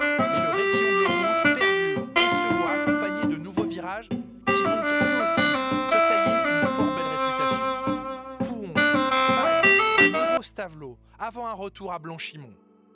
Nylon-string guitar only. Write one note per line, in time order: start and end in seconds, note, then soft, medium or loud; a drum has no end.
0.18 0.33 C4 medium
0.37 muted nylon-string guitar stroke medium
0.73 1.02 C4 medium
1.08 1.37 C4 medium
1.44 1.73 D4 medium
1.96 2.26 C4 medium
2.31 2.47 D4 medium
2.50 2.80 E4 medium
2.87 3.16 D4 medium
3.23 3.52 D4 medium
3.57 3.87 E4 medium
4.11 4.41 B3 medium
4.47 4.62 C4 medium
4.66 4.95 D4 medium
5.00 5.30 C4 medium
5.37 5.66 C4 medium
5.71 6.01 D4 medium
6.26 6.55 C4 medium
6.62 6.76 C4 medium
6.80 7.09 D4 medium
7.51 7.80 C4 medium
7.87 8.16 D4 medium
8.40 8.69 C4 medium
8.75 muted nylon-string guitar stroke medium
8.93 9.23 D4 medium
9.28 9.58 C4 medium
9.64 9.93 C4 medium
10.00 10.29 D4 medium